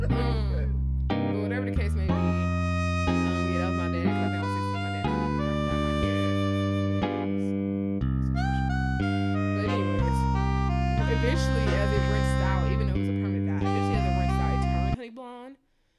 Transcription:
0.00 0.12 G1 medium
0.10 1.07 C2 medium
0.10 0.31 C3 medium
0.10 0.31 A#3 medium
0.10 0.32 D#4 medium
0.10 0.32 G4 medium
1.10 1.72 G2 medium
1.10 1.31 C3 medium
1.10 1.31 A#3 medium
1.10 1.30 D#4 medium
1.10 1.30 G4 medium
1.76 2.06 D#2 medium
2.09 3.04 F2 loud
2.09 2.29 F3 medium
2.09 2.29 C4 medium
2.09 2.29 D#4 medium
2.09 2.30 G#4 medium
2.09 4.04 D#5 loud
3.07 4.06 F2 loud
3.07 3.29 F3 medium
3.07 3.28 C4 medium
3.07 3.28 D#4 medium
3.07 3.28 G#4 medium
4.05 5.01 G2 loud
4.05 4.26 G3 medium
4.05 4.26 B3 medium
4.05 4.26 F4 medium
4.05 4.27 G#4 medium
4.10 4.40 F5 medium
4.42 4.77 B4 medium
4.75 5.06 F5 medium
5.04 5.67 D2 medium
5.04 5.26 G3 medium
5.04 5.26 B3 medium
5.04 5.25 F4 medium
5.04 5.25 G#4 medium
5.04 5.41 B4 medium
5.40 7.33 D5 loud
5.71 6.01 D2 medium
6.03 6.98 G2 loud
7.02 7.97 G2 loud
7.02 7.24 G3 medium
7.02 7.23 B3 medium
7.02 7.23 F4 medium
7.02 7.23 G#4 medium
8.01 8.96 C2 medium
8.36 8.67 G5 medium
8.69 9.00 F#5 medium
9.00 9.62 G2 medium
9.00 9.37 F5 medium
9.35 9.66 D#5 medium
9.66 9.96 G2 medium
9.66 9.75 F4 medium
9.66 9.75 G#4 medium
9.66 10.03 C5 medium
9.99 10.94 C2 loud
9.99 10.37 A#4 medium
10.35 10.70 G4 medium
10.69 11.02 F4 medium
10.98 11.93 C2 loud
10.98 11.36 D#4 medium
11.34 11.65 C4 medium
11.67 11.73 F3 medium
11.67 11.75 G#3 medium
11.67 12.93 C4 loud
11.96 12.91 C2 medium
12.95 13.57 G2 medium
13.61 13.92 G2 medium
13.61 13.98 G4 medium
13.94 14.89 C2 loud
13.94 14.31 F4 medium
14.30 14.65 G4 medium
14.64 14.95 F4 medium

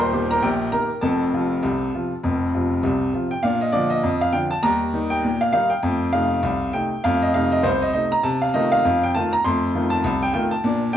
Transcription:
0.00 0.45 D#1 medium
0.00 0.45 D#2 loud
0.00 0.28 C5 medium
0.00 0.30 C6 medium
0.13 0.29 D#3 medium
0.13 0.30 A#3 medium
0.13 0.30 G4 medium
0.31 0.43 A#4 medium
0.31 0.43 A#5 medium
0.42 0.68 A#1 medium
0.42 0.68 A#2 medium
0.42 0.71 G4 medium
0.42 0.73 G5 medium
0.72 0.89 D#3 soft
0.72 0.89 A#3 medium
0.72 0.90 G4 soft
0.72 1.01 A#4 medium
0.72 1.03 A#5 medium
1.01 1.28 F1 medium
1.01 1.28 F2 medium
1.01 3.10 A4 medium
1.01 3.13 A5 medium
1.33 1.50 C3 medium
1.33 1.50 F3 medium
1.33 1.50 F4 medium
1.63 1.89 C2 medium
1.63 1.89 C3 medium
1.94 2.11 C3 soft
1.94 2.11 F3 soft
1.94 2.11 F4 medium
2.24 2.49 F1 medium
2.24 2.49 F2 medium
2.54 2.70 C3 soft
2.54 2.70 F3 soft
2.54 2.71 F4 medium
2.83 3.09 C2 medium
2.83 3.09 C3 medium
3.14 3.30 C3 medium
3.14 3.31 F3 soft
3.14 3.31 F4 soft
3.31 3.44 G5 medium
3.43 3.69 A#2 loud
3.43 3.62 D4 medium
3.43 3.61 F5 medium
3.61 3.74 D#5 medium
3.72 3.90 D3 medium
3.72 3.90 F3 medium
3.72 3.91 F4 medium
3.72 3.91 D5 medium
3.90 4.21 D#5 loud
4.03 4.29 F2 medium
4.21 4.34 F5 loud
4.33 4.50 D3 medium
4.33 4.50 F3 medium
4.33 4.51 F4 medium
4.33 4.51 G5 medium
4.51 4.64 A5 loud
4.63 4.89 D#2 loud
4.63 4.81 G3 medium
4.63 5.11 A#5 loud
4.94 5.10 D#3 medium
4.94 5.11 G3 medium
4.94 5.11 D#4 medium
5.10 5.41 G5 loud
5.24 5.50 A#2 medium
5.41 5.51 F5 medium
5.53 5.70 D#3 medium
5.53 5.70 G3 medium
5.53 5.71 D#4 medium
5.53 5.71 F5 loud
5.70 6.13 G5 medium
5.83 6.09 F2 loud
5.83 6.01 A3 medium
6.13 6.30 C3 medium
6.13 6.30 A3 medium
6.13 6.30 D#4 medium
6.13 6.73 F5 loud
6.43 6.69 C2 medium
6.73 6.91 C3 soft
6.73 6.91 A3 medium
6.73 6.91 D#4 medium
6.73 7.04 G5 medium
7.04 7.30 F2 loud
7.04 7.22 A3 medium
7.04 7.21 F5 loud
7.22 7.35 D#5 medium
7.34 7.51 C3 medium
7.34 7.51 A3 medium
7.34 7.52 D#4 medium
7.34 7.52 F5 loud
7.52 7.64 D#5 medium
7.63 7.90 C2 medium
7.63 7.81 C5 loud
7.82 7.92 D#5 medium
7.93 8.10 C3 medium
7.93 8.11 A3 medium
7.93 8.11 D#4 medium
7.93 8.11 D#5 medium
8.12 8.24 A#5 loud
8.23 8.49 C3 loud
8.23 8.41 A5 medium
8.42 8.54 F5 medium
8.54 8.71 D#3 medium
8.54 8.71 A3 medium
8.54 8.72 F4 medium
8.54 8.71 D#5 loud
8.72 9.02 F5 loud
8.85 9.10 F2 medium
9.03 9.15 G5 loud
9.15 9.32 D#3 medium
9.15 9.32 A3 medium
9.15 9.32 F4 medium
9.15 9.32 A5 loud
9.33 9.45 A#5 loud
9.45 9.70 F2 medium
9.45 9.63 A3 medium
9.45 9.92 C6 loud
9.75 9.91 D#3 medium
9.75 9.91 A3 medium
9.75 9.91 F4 medium
9.90 10.21 A5 loud
10.04 10.30 C2 medium
10.23 10.32 G5 loud
10.34 10.51 D#3 medium
10.34 10.51 A3 medium
10.34 10.51 F4 medium
10.34 10.51 G5 loud
10.51 10.94 A5 medium
10.64 10.89 A#2 loud
10.64 10.82 D4 medium
10.93 10.97 D3 medium
10.93 10.97 G5 loud

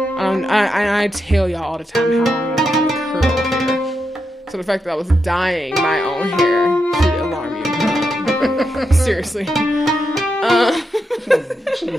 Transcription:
0.00 0.63 C4 medium
0.00 0.68 C4 medium
0.04 tombak ka soft
0.19 tombak ka soft
0.35 tombak tek medium
0.67 tombak tek soft
0.83 tombak ka medium
0.99 tombak tek medium
1.14 tombak ka medium
1.30 tombak dum medium
1.63 tombak tek medium
1.95 2.61 A#3 medium
1.95 2.27 A#3 medium
2.10 tombak ka soft
2.25 2.57 C4 medium
2.25 tombak tek medium
2.57 2.64 D#4 medium
2.57 2.70 D#4 medium
2.57 tombak tek medium
2.66 2.72 D4 medium
2.71 2.91 D#4 medium
2.71 2.89 D#4 medium
2.89 3.18 D4 medium
2.89 3.23 D4 medium
3.21 3.30 C4 medium
3.21 3.28 C4 medium
3.21 tombak dum medium
3.29 3.36 A#3 medium
3.29 3.35 C4 medium
3.35 3.84 C4 medium
3.35 3.43 C4 medium
3.45 3.51 C4 medium
3.52 3.58 C4 medium
3.52 tombak tek medium
3.60 3.66 C4 medium
3.68 3.74 C4 medium
4.00 tombak ka soft
4.15 tombak tek medium
4.47 tombak tek medium
5.10 tombak dum medium
5.43 tombak tek medium
5.72 5.80 G4 medium
5.76 5.86 F4 medium
5.76 6.38 G4 loud
5.85 6.17 G4 medium
5.90 tombak ka soft
6.05 tombak tek medium
6.17 6.35 G4 medium
6.33 6.82 F4 medium
6.33 tombak tek medium
6.39 6.90 F4 medium
6.82 7.00 F4 medium
6.93 7.00 D4 medium
6.99 7.24 D#4 medium
6.99 7.65 D#4 medium
6.99 tombak dum medium
7.23 7.35 F4 medium
7.32 7.45 D#4 medium
7.32 tombak tek medium
7.43 7.53 D4 medium
7.52 7.62 D#4 medium
7.61 8.26 D4 medium
7.61 tombak ka soft
7.65 7.71 D4 medium
7.73 7.79 D4 medium
7.80 7.86 D4 medium
7.87 7.94 D4 medium
7.95 8.01 D4 medium
7.95 tombak tek medium
8.02 8.09 D4 medium
8.11 8.17 D4 medium
8.25 8.73 C4 medium
8.25 8.71 C4 medium
8.25 tombak tek soft
8.43 tombak ka medium
8.60 tombak tek medium
8.75 tombak ka medium
8.91 tombak dum medium
9.23 tombak tek medium
9.47 9.54 D#4 medium
9.52 10.17 D4 medium
9.52 9.87 D4 medium
9.70 tombak ka soft
9.86 10.17 D#4 medium
9.86 tombak tek medium
10.16 10.50 G4 medium
10.16 10.49 G4 medium
10.16 tombak tek medium
10.48 10.72 F4 medium
10.48 10.77 F4 medium
10.72 10.77 F4 medium

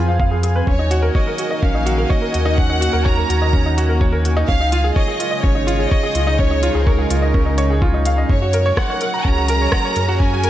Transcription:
0.00 0.62 F2 medium
0.00 0.67 F3 medium
0.00 0.68 C4 medium
0.00 0.70 F4 medium
0.00 0.31 G#4 medium
0.00 2.19 G#4 medium
0.00 0.56 B4 medium
0.00 0.08 F5 medium
0.00 0.69 G#5 medium
0.00 9.80 G#5 medium
0.00 0.70 B5 medium
0.08 0.15 F5 medium
0.20 0.31 F5 medium
0.20 kick medium
0.31 0.38 G#4 medium
0.43 0.55 G#4 medium
0.43 closed hi-hat medium
0.56 0.67 B4 medium
0.67 1.10 D#2 medium
0.67 4.49 D#3 medium
0.67 0.74 C#4 medium
0.67 1.12 C#5 medium
0.67 kick medium
0.72 5.75 A#3 medium
0.79 0.91 D#4 medium
0.91 0.98 F#4 medium
0.91 closed hi-hat medium
1.02 1.14 A#4 medium
1.15 1.26 C#5 medium
1.15 1.59 D#5 medium
1.15 kick medium
1.26 4.49 F#4 medium
1.26 1.39 A#4 medium
1.38 1.50 F#4 medium
1.38 closed hi-hat medium
1.51 1.62 D#5 medium
1.62 2.05 A#1 medium
1.62 1.69 C#4 medium
1.62 2.10 F5 medium
1.62 kick loud
1.75 1.86 D#4 medium
1.86 1.93 F#4 medium
1.86 closed hi-hat medium
1.98 2.10 A#4 medium
2.10 2.21 C#5 medium
2.10 2.58 D#5 loud
2.10 kick loud
2.22 2.33 A#4 medium
2.33 2.89 D#2 medium
2.33 2.45 F#4 medium
2.33 closed hi-hat medium
2.45 2.53 D#4 loud
2.57 2.64 C#4 medium
2.57 3.05 F#5 loud
2.57 kick loud
2.69 2.81 D#4 medium
2.81 2.88 F#4 medium
2.81 closed hi-hat medium
2.93 3.24 D#2 medium
2.93 3.05 A#4 loud
3.05 3.17 C#5 medium
3.05 4.01 A#5 loud
3.05 kick loud
3.17 3.29 A#4 medium
3.29 4.44 D#2 medium
3.29 3.41 F#4 medium
3.29 closed hi-hat medium
3.42 3.53 D#5 medium
3.53 3.60 C#4 medium
3.53 kick medium
3.66 3.77 D#4 medium
3.78 3.84 F#4 medium
3.78 closed hi-hat medium
3.89 4.00 A#4 medium
4.01 4.12 C#5 medium
4.01 kick loud
4.12 4.24 A#4 medium
4.25 4.36 F#4 medium
4.25 closed hi-hat medium
4.37 4.43 D#4 loud
4.48 4.91 C#2 medium
4.48 8.29 C#3 medium
4.48 4.55 C#4 medium
4.48 4.93 F5 loud
4.48 kick loud
4.60 8.29 G#3 medium
4.60 4.72 D#4 medium
4.72 4.79 F4 medium
4.72 closed hi-hat medium
4.84 4.96 G#4 medium
4.93 9.82 D#4 medium
4.93 5.07 C#5 medium
4.93 5.40 D#5 loud
4.93 kick loud
5.08 5.19 G#4 medium
5.19 5.31 F4 medium
5.19 closed hi-hat medium
5.31 5.43 D#5 medium
5.43 5.86 G#1 medium
5.43 5.50 C#4 medium
5.43 5.91 C#5 loud
5.43 kick loud
5.55 5.67 D#4 medium
5.67 5.74 F4 medium
5.67 closed hi-hat medium
5.79 5.91 G#4 medium
5.90 6.03 C#5 medium
5.90 6.38 D#5 loud
5.90 kick loud
6.03 6.15 G#4 medium
6.15 6.69 C#2 medium
6.15 6.27 F4 medium
6.15 closed hi-hat medium
6.27 6.34 D#4 medium
6.38 6.46 C#4 medium
6.38 6.86 C#5 loud
6.38 kick loud
6.51 6.62 D#4 medium
6.63 6.70 F4 medium
6.63 closed hi-hat medium
6.75 7.05 C#2 medium
6.75 6.86 G#4 medium
6.86 7.82 A#4 medium
6.86 6.98 C#5 medium
6.86 kick loud
6.99 7.10 G#4 medium
7.10 8.24 C#2 medium
7.10 7.22 F4 medium
7.10 closed hi-hat medium
7.22 7.34 D#5 medium
7.34 7.41 C#4 medium
7.34 kick loud
7.46 7.57 D#4 medium
7.58 7.69 C#5 medium
7.58 closed hi-hat medium
7.70 7.81 G#4 medium
7.82 7.93 F4 medium
7.82 kick loud
7.94 8.05 D#4 medium
8.05 8.17 F5 medium
8.05 closed hi-hat medium
8.18 8.25 D#5 medium
8.29 8.72 F#2 medium
8.29 10.49 F#3 medium
8.29 8.36 C#4 medium
8.29 8.74 C#5 loud
8.29 kick medium
8.39 8.53 F#4 medium
8.39 10.49 G#4 medium
8.51 10.49 C#4 medium
8.51 8.60 A#4 medium
8.51 closed hi-hat medium
8.66 8.77 C#5 medium
8.66 10.49 A#5 medium
8.77 9.25 F#5 loud
8.77 8.89 F#5 medium
8.77 kick loud
8.77 cross-stick medium
8.90 9.01 C#5 medium
9.01 9.13 A#4 medium
9.01 closed hi-hat medium
9.14 9.25 A#5 medium
9.24 9.67 C#2 medium
9.24 9.32 C#4 medium
9.24 10.20 A#5 loud
9.24 kick loud
9.38 9.48 F#4 medium
9.48 9.56 A#4 medium
9.48 closed hi-hat medium
9.62 9.72 C#5 medium
9.72 9.84 F#5 medium
9.72 kick loud
9.72 cross-stick medium
9.85 9.96 C#5 medium
9.96 10.49 F#2 medium
9.96 10.08 A#4 medium
9.96 closed hi-hat medium
10.08 10.15 F#4 loud
10.19 10.27 C#4 medium
10.19 10.49 G#5 loud
10.19 kick loud
10.33 10.44 F#4 medium
10.44 10.49 A#4 medium
10.44 closed hi-hat medium

